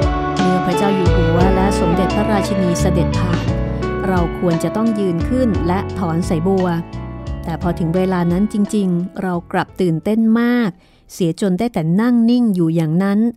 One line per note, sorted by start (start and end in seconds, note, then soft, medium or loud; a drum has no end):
0.00 1.08 D2 loud
0.00 1.34 D3 medium
0.00 1.43 D3 medium
0.00 0.37 E3 medium
0.00 0.71 C#4 medium
0.00 1.36 C#4 medium
0.00 1.39 C#4 medium
0.00 1.38 E4 medium
0.00 1.04 E4 medium
0.00 1.39 F#4 medium
0.00 1.35 F#5 medium
0.00 1.39 D6 medium
0.00 1.36 E6 medium
0.00 kick medium
0.00 closed hi-hat medium
0.05 0.38 F#4 medium
0.37 1.39 F#3 medium
0.37 0.70 F#4 loud
0.37 snare loud
0.37 closed hi-hat medium
0.71 0.89 B3 medium
0.71 1.08 A4 loud
0.71 closed hi-hat medium
0.89 1.47 C#4 medium
1.05 1.38 A1 loud
1.05 1.47 E4 medium
1.05 1.44 B4 loud
1.05 kick loud
1.05 closed hi-hat medium
1.36 3.41 B2 medium
1.36 3.43 A3 medium
1.36 3.83 B3 medium
1.36 3.45 C#6 medium
1.40 2.11 B1 loud
1.40 3.45 D4 medium
1.40 1.95 A4 loud
1.40 3.45 B4 medium
1.40 2.10 C#5 medium
1.40 3.45 A5 medium
1.40 kick loud
1.40 closed hi-hat medium
1.46 3.46 C#5 medium
1.73 1.92 G4 medium
1.73 closed hi-hat medium
1.92 2.12 F#4 loud
1.92 2.77 A4 medium
2.10 2.75 C#2 loud
2.10 2.47 E4 medium
2.10 3.12 C#5 medium
2.10 closed hi-hat medium
2.43 4.17 D4 medium
2.43 3.22 D4 medium
2.43 closed hi-hat medium
2.78 3.10 D2 loud
2.78 3.47 A4 medium
2.78 closed hi-hat medium
3.12 3.45 A1 loud
3.12 3.29 B4 medium
3.12 closed hi-hat medium
3.29 3.54 C#5 medium
3.29 snare loud
3.47 5.16 B1 medium
3.47 5.54 B2 medium
3.47 5.50 D3 soft
3.47 5.51 E3 soft
3.47 5.51 A3 soft
3.47 4.50 E4 medium
3.47 5.51 C#5 medium
3.47 kick medium
3.47 closed hi-hat medium
3.82 5.19 A3 medium
3.82 4.47 F#4 medium
3.82 closed hi-hat soft
4.17 4.84 D4 medium
4.17 kick medium
4.17 closed hi-hat medium
4.51 6.22 E4 medium
4.51 5.16 E4 medium
4.51 cross-stick loud
4.51 closed hi-hat medium
4.85 5.61 D4 soft
4.85 closed hi-hat soft
5.20 5.52 E1 medium
5.20 5.53 A3 medium
5.20 5.55 D4 medium
5.20 kick medium
5.20 closed hi-hat medium
5.54 6.20 F#1 medium
5.54 7.57 E3 soft
5.54 7.66 F#3 medium
5.54 7.58 A3 soft
5.54 7.58 C#4 medium
5.54 7.23 F#4 medium
5.54 6.59 A4 medium
5.54 kick medium
5.54 closed hi-hat medium
5.89 7.26 C#4 soft
5.89 closed hi-hat soft
6.23 6.88 A1 medium
6.23 6.92 E4 medium
6.23 kick medium
6.23 closed hi-hat medium
6.58 9.69 A4 medium
6.58 cross-stick medium
6.58 closed hi-hat medium
6.93 7.24 B1 medium
6.93 7.63 E4 soft
6.93 closed hi-hat soft
7.26 7.58 C#2 medium
7.26 8.30 C#4 medium
7.26 kick medium
7.26 closed hi-hat medium
7.62 9.30 D2 medium
7.62 10.57 D3 medium
7.62 9.64 E3 soft
7.62 9.65 F#3 soft
7.62 9.65 C#4 soft
7.62 8.65 E4 soft
7.62 kick medium
7.62 closed hi-hat medium
7.95 9.33 F#3 soft
7.95 8.53 F#4 loud
7.95 closed hi-hat soft
8.30 8.99 C#4 medium
8.30 kick medium
8.30 closed hi-hat medium
8.57 8.64 F#4 medium
8.64 9.29 E4 medium
8.64 10.37 E4 medium
8.64 cross-stick medium
8.64 closed hi-hat medium
9.00 9.76 C#4 soft
9.00 closed hi-hat soft
9.34 9.65 F#1 medium
9.34 9.68 F#3 soft
9.34 kick medium
9.34 closed hi-hat medium
9.68 10.34 G1 medium
9.68 10.15 E3 soft
9.68 12.32 G3 medium
9.68 10.15 A3 soft
9.68 10.16 B3 soft
9.68 11.37 A4 medium
9.68 10.70 A4 soft
9.68 kick medium
9.68 closed hi-hat medium
10.03 11.40 B3 soft
10.03 closed hi-hat soft
10.37 11.02 B1 medium
10.37 10.54 D4 soft
10.37 kick medium
10.37 closed hi-hat medium
10.54 11.05 E4 soft
10.71 11.03 E3 soft
10.71 11.03 A3 soft
10.71 11.03 B3 soft
10.71 12.32 A4 medium
10.71 cross-stick medium
10.71 closed hi-hat soft
11.05 11.43 C#2 medium
11.05 11.23 D4 soft
11.05 closed hi-hat soft
11.23 11.82 E4 soft
11.41 11.72 F#1 medium
11.41 12.32 B3 soft
11.41 kick medium
11.41 closed hi-hat medium